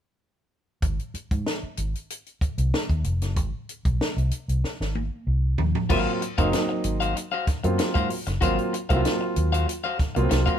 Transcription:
0.82 fingered electric bass G#1, kick, closed hi-hat
0.99 closed hi-hat
1.14 muted fingered electric bass stroke, closed hi-hat
1.31 fingered electric bass G#2, kick, closed hi-hat
1.46 snare
1.63 muted fingered electric bass stroke
1.77 fingered electric bass G#1, closed hi-hat
1.95 closed hi-hat
2.10 closed hi-hat
2.26 closed hi-hat
2.41 muted fingered electric bass stroke, kick, closed hi-hat
2.58 fingered electric bass C2, closed hi-hat
2.74 snare
2.90 fingered electric bass D#2, kick, closed hi-hat
3.04 fingered electric bass F1, closed hi-hat
3.22 fingered electric bass F#1, snare, closed hi-hat
3.36 fingered electric bass G#1, kick, closed hi-hat
3.69 closed hi-hat
3.85 fingered electric bass B1, kick, closed hi-hat
4.01 snare
4.17 fingered electric bass C2, closed hi-hat
4.31 closed hi-hat
4.48 fingered electric bass C2, closed hi-hat
4.64 muted fingered electric bass stroke, snare
4.80 fingered electric bass G#1, snare
4.95 high tom
5.27 fingered electric bass C2
5.58 fingered electric bass D#2, floor tom
5.75 floor tom
5.90 fingered electric bass G#1, upright piano F#3 A#3 C4 F4, clean electric guitar F#4 C5 F5, kick, crash
6.21 muted clean electric guitar stroke, closed hi-hat
6.38 fingered electric bass F#1, upright piano F#3 A#3 C4 D#4, clean electric guitar F#4 C5 F5, kick, closed hi-hat
6.52 muted clean electric guitar stroke, snare, closed hi-hat
6.69 muted clean electric guitar stroke
6.84 fingered electric bass G#1, closed hi-hat
7.00 clean electric guitar F#4 C5 F5, closed hi-hat
7.15 muted clean electric guitar stroke, closed hi-hat
7.32 clean electric guitar F#4 C5 F5
7.47 muted clean electric guitar stroke, muted fingered electric bass stroke, kick, snare, closed hi-hat
7.64 fingered electric bass F#2, upright piano F#3 A#3 C4 F4, muted clean electric guitar stroke, closed hi-hat
7.78 muted clean electric guitar stroke, snare, closed hi-hat
7.94 fingered electric bass G#2, clean electric guitar F#4 C5 F5, kick, closed hi-hat
8.10 muted clean electric guitar stroke, open hi-hat
8.27 fingered electric bass F#1, muted clean electric guitar stroke, snare, closed hi-hat
8.41 fingered electric bass G#1, upright piano F#3 A#3 C4 F4, clean electric guitar F#4 C5 F5, kick, closed hi-hat
8.59 closed hi-hat
8.73 muted clean electric guitar stroke, closed hi-hat
8.89 fingered electric bass C2, upright piano F#3 A#3 C4 E4, clean electric guitar F#4 C5 F5, kick, closed hi-hat
8.96 upright piano F4
9.04 muted clean electric guitar stroke, snare, closed hi-hat
9.21 muted clean electric guitar stroke
9.36 fingered electric bass D#2, closed hi-hat
9.52 clean electric guitar F#4 C5 F5, closed hi-hat
9.68 muted clean electric guitar stroke, closed hi-hat
9.84 clean electric guitar F#4 C5 F5
9.99 muted clean electric guitar stroke, muted fingered electric bass stroke, kick, snare, closed hi-hat
10.15 fingered electric bass C2, upright piano F#3 A#3 B3 F4, muted clean electric guitar stroke, closed hi-hat
10.23 upright piano C4
10.29 fingered electric bass C2, muted clean electric guitar stroke, snare, closed hi-hat
10.46 clean electric guitar F#4 C5 F5, kick, closed hi-hat

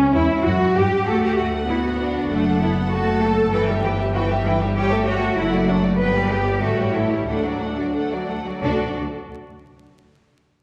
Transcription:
Already playing: double bass section C#2, cello section C#4, violin section C#4, viola section C#4
0.14 double bass section E2, violin section E4, cello section E4, viola section E4
0.45 double bass section F#2, cello section F#4, viola section F#4, violin section F#4
0.76 double bass section G2, violin section G4, cello section G4, viola section G4
1.07 double bass section D2, viola section A3, violin section F#4 F#5, cello section A4
1.23 cello section G4
1.39 cello section F#4
1.68 viola section B3, cello section E4, violin section F#4
2.00 cello section D4
2.30 double bass section F#1, viola section A3, violin section A4 F#5
2.61 viola section B3, cello section E4
2.90 viola section A3, cello section F#4, violin section A4 A5
3.22 cello section A4
3.53 double bass section G1, viola section E3, cello section A4, violin section B4 G5
3.68 viola section G3, violin section G4 E5
3.84 viola section E3, cello section G4, violin section B4 G5
3.99 viola section G3, violin section G4 E5
4.14 viola section E3, cello section F#4, violin section B4 G5
4.30 viola section G3, violin section G4 E5
4.45 viola section E3, cello section E4, violin section B4 G5
4.62 viola section G3, violin section G4 E5
4.75 viola section G3, cello section G4, violin section C#5 G5
4.92 viola section A3, violin section A4 E5
5.07 viola section G3, cello section F#4, violin section C#5 G5
5.22 viola section A3, violin section A4 E5
5.37 double bass section F#1, viola section F#3, cello section E4, violin section A4 F#5
5.53 viola section A3, violin section F#4 D5
5.68 viola section F#3, cello section D4, violin section A4 F#5
5.83 viola section A3, violin section F#4 D5
5.99 double bass section G1, viola section B3, cello section B4, violin section B4 G5
6.15 viola section G3, violin section G4 D5
6.31 viola section B3, cello section G4, violin section B4 G5
6.47 viola section G3, violin section G4 D5
6.63 double bass section A1, viola section A3, cello section F#4, violin section A4 E5
6.78 viola section G3, violin section G4 C#5
6.94 viola section A3, cello section E4, violin section A4 E5
7.10 viola section G3, violin section G4 C#5
7.28 double bass section D2, viola section A3, cello section D4, violin section A4 F#5
7.44 viola section F#3, violin section F#4 D5
7.61 viola section A3, violin section A4 F#5
7.77 viola section F#3, violin section F#4 D5
7.94 viola section A3, violin section A4 F#5
8.12 viola section F#3, violin section F#4 D5
8.29 viola section A3, violin section A4 F#5
8.46 viola section F#3, violin section F#4 D5
8.63 double bass section D2, cello section D4, viola section F#4, violin section A4 D5

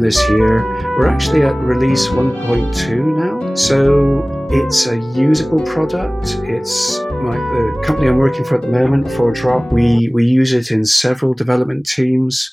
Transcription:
Already playing: upright bass E2, nylon-string guitar E3 G3 D4 F#4
0.14 upright bass B1, nylon-string guitar B2, flugelhorn D5
0.37 upright bass B1, flugelhorn B4
0.58 nylon-string guitar G3 D4 F#4
0.80 upright bass E2, flugelhorn B4
1.01 upright bass C#2, nylon-string guitar C#3 G3 B3 E4, flugelhorn G4
1.23 nylon-string guitar G3 B3 E4, flugelhorn A4
1.45 grand piano B5
1.60 grand piano E6
1.69 flugelhorn B4
1.89 upright bass A1, nylon-string guitar A2 G3 B3 C#4
2.10 upright bass E2, nylon-string guitar G3 B3 C#4, violin section E4
2.31 flugelhorn F#4, violin section G4
2.54 upright bass A1, flugelhorn A4
2.75 upright bass D2, nylon-string guitar D3 F#3 C#4 E4
2.98 flugelhorn B4
3.40 nylon-string guitar F#3 C#4 E4, flugelhorn C#5
3.63 upright bass A1, nylon-string guitar A2
3.84 upright bass A1, nylon-string guitar F#3 C#4 E4, flugelhorn C#5
4.28 upright bass D2, flugelhorn C#5
4.49 upright bass D2, nylon-string guitar D3 C4 F#4 B4, flugelhorn C5
4.71 flugelhorn A4
5.14 nylon-string guitar C4 F#4 B4, flugelhorn A4
5.36 upright bass A1, nylon-string guitar A2
5.57 upright bass A1, nylon-string guitar C4 F#4 B4, flugelhorn F#4
5.81 flugelhorn A4
6.01 upright bass A1, flugelhorn G4
6.22 upright bass G1, nylon-string guitar G3 B3 F#4 A4
6.46 flugelhorn A4
6.69 flugelhorn B4
6.88 nylon-string guitar B3 F#4 A4, flugelhorn D5
7.10 upright bass D2, nylon-string guitar D3, flugelhorn B4
7.31 upright bass D2, nylon-string guitar B3 F#4 A4, flugelhorn B4
7.75 upright bass G1, flugelhorn C#5
7.96 upright bass E1, nylon-string guitar E3 D4 G4 B4
8.21 flugelhorn B4
8.62 nylon-string guitar C#4 G4 C5
8.84 upright bass D#2, nylon-string guitar D#3
9.05 upright bass A#1, nylon-string guitar C#4 G4 C5, flugelhorn A4
9.30 flugelhorn G4
9.48 upright bass D#2, nylon-string guitar F#3 B3 E4, flugelhorn F#4
9.70 upright bass D2, nylon-string guitar D3
9.95 flugelhorn A4

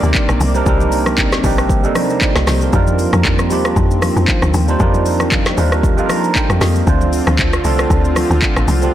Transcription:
Already playing: analog synth pad C3 A#3 C4 D5, tine electric piano G3 C4 D4 D#4 A#4
0.03 log drum bass D2, shaker
0.15 kick, clap, shaker
0.29 log drum bass A#1, cross-stick, shaker
0.40 log drum bass C2, open hi-hat, high conga, low conga, shaker
0.54 tine electric piano G3 C4 D4 D#4 A#4, shaker
0.66 log drum bass C2, tine electric piano G3 C4 D4 D#4 A#4, kick, low conga, shaker
0.80 high conga, shaker
0.92 open hi-hat, shaker
1.06 cross-stick, high conga, shaker
1.18 kick, clap, low conga, shaker
1.32 cross-stick, snare, shaker
1.43 log drum bass A#1, tine electric piano G3 C4 D4 D#4 G4, kick, open hi-hat, high conga, shaker
1.58 cross-stick, shaker
1.69 kick, low conga, shaker
1.83 tine electric piano G3 C4 D4 D#4 A4, shaker
1.95 cross-stick, open hi-hat, high conga, shaker
2.10 tine electric piano G4 D#5, shaker
2.21 tine electric piano F4 D5, kick, clap, shaker
2.36 log drum bass C2, cross-stick, snare, shaker
2.47 log drum bass C2, tine electric piano D#4 C5, cross-stick, snare, open hi-hat, high conga, low conga, shaker
2.61 tine electric piano D4 A#4, shaker
2.72 log drum bass F2, analog synth pad F3, tine electric piano G3 D4 D#4 F4 A#4, kick, low conga, shaker
2.87 high conga, shaker
2.99 open hi-hat, shaker
3.13 log drum bass F2, cross-stick, high conga, shaker
3.25 kick, clap, low conga, shaker
3.39 cross-stick, shaker
3.50 log drum bass D#2, tine electric piano G3 D4 D#4 F4 G4, open hi-hat, high conga, shaker
3.65 cross-stick, shaker
3.76 log drum bass F2, kick, low conga, shaker
3.91 shaker
4.02 cross-stick, open hi-hat, high conga, shaker
4.17 log drum bass F2, shaker
4.28 kick, clap, shaker
4.42 log drum bass D2, cross-stick, shaker
4.54 log drum bass D#2, open hi-hat, high conga, low conga, shaker
4.68 tine electric piano G3 D4 D#4 F4 C5, shaker
4.79 log drum bass F2, tine electric piano G3 D4 D#4 F4 A#4, kick, low conga, shaker
4.94 high conga, shaker
5.06 open hi-hat, shaker
5.20 cross-stick, high conga, shaker
5.32 kick, clap, low conga, shaker
5.46 cross-stick, snare, shaker
5.57 log drum bass D#2, tine electric piano G3 D4 D#4 F4 A#4, open hi-hat, high conga, shaker
5.72 cross-stick, shaker
5.83 kick, low conga, shaker
5.97 tine electric piano G3 D4 D#4 F4 A4, shaker
6.06 tine electric piano A#4, cross-stick, open hi-hat, high conga, shaker
6.10 tine electric piano A#5
6.24 shaker
6.35 tine electric piano G5, kick, clap, shaker
6.50 log drum bass F2, cross-stick, shaker
6.61 log drum bass F2, tine electric piano D#5, cross-stick, snare, open hi-hat, high conga, low conga, shaker
6.75 shaker
6.86 log drum bass D2, analog synth pad D3 C4 F4, tine electric piano A3 C4 D4 F4 C5, kick, low conga, shaker
7.01 high conga, shaker
7.13 open hi-hat, shaker
7.27 log drum bass D2, cross-stick, high conga, shaker
7.39 kick, clap, low conga, shaker
7.53 cross-stick, shaker
7.64 log drum bass C2, tine electric piano A3 C4 D4 F4 A4, open hi-hat, high conga, shaker
7.79 cross-stick, shaker
7.90 log drum bass D2, kick, low conga, shaker
8.05 shaker
8.16 cross-stick, open hi-hat, high conga, shaker
8.31 log drum bass D2, shaker
8.42 kick, clap, shaker
8.56 log drum bass A1, cross-stick, shaker
8.68 log drum bass C2, open hi-hat, high conga, low conga, shaker
8.82 tine electric piano A3 C4 D4 F4 G4, shaker

